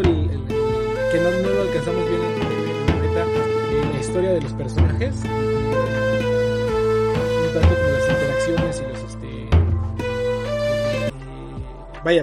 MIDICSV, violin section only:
0, 0, Header, 1, 2, 480
1, 0, Start_track
1, 0, Tempo, 947867
1, 19, Time_signature, 10, 3, 24, 8
1, 5619, End_track
2, 0, Start_track
2, 0, Title_t, "Violin section"
2, 0, Program_c, 0, 48
2, 262, Note_on_c, 0, 69, 74
2, 483, Note_off_c, 0, 69, 0
2, 501, Note_on_c, 0, 72, 83
2, 735, Note_on_c, 0, 71, 75
2, 739, Note_off_c, 0, 72, 0
2, 977, Note_off_c, 0, 71, 0
2, 977, Note_on_c, 0, 69, 68
2, 1217, Note_off_c, 0, 69, 0
2, 1223, Note_on_c, 0, 68, 67
2, 1461, Note_off_c, 0, 68, 0
2, 1468, Note_on_c, 0, 69, 73
2, 2183, Note_off_c, 0, 69, 0
2, 2663, Note_on_c, 0, 69, 72
2, 2885, Note_off_c, 0, 69, 0
2, 2902, Note_on_c, 0, 72, 79
2, 2966, Note_off_c, 0, 72, 0
2, 2973, Note_on_c, 0, 72, 75
2, 3129, Note_off_c, 0, 72, 0
2, 3145, Note_on_c, 0, 71, 88
2, 3382, Note_off_c, 0, 71, 0
2, 3385, Note_on_c, 0, 69, 75
2, 3622, Note_on_c, 0, 71, 88
2, 3623, Note_off_c, 0, 69, 0
2, 3861, Note_off_c, 0, 71, 0
2, 3862, Note_on_c, 0, 72, 84
2, 4582, Note_off_c, 0, 72, 0
2, 5059, Note_on_c, 0, 71, 81
2, 5284, Note_off_c, 0, 71, 0
2, 5299, Note_on_c, 0, 74, 81
2, 5538, Note_on_c, 0, 72, 92
2, 5540, Note_off_c, 0, 74, 0
2, 5602, Note_off_c, 0, 72, 0
2, 5619, End_track
0, 0, End_of_file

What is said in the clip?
el, que no, no, lo alcanzamos bien ver bien en la beta, eh, la historia de los personajes y, un tanto como las interacciones y los este vaya